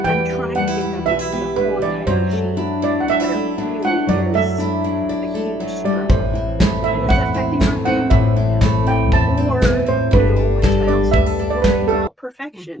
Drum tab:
SD |--------|--------|--------|--o---o-|
BD |--------|--------|--------|o-o-o-o-|

SD |--o---o-|--o---o-|
BD |o-o-o-o-|o-o-o-o-|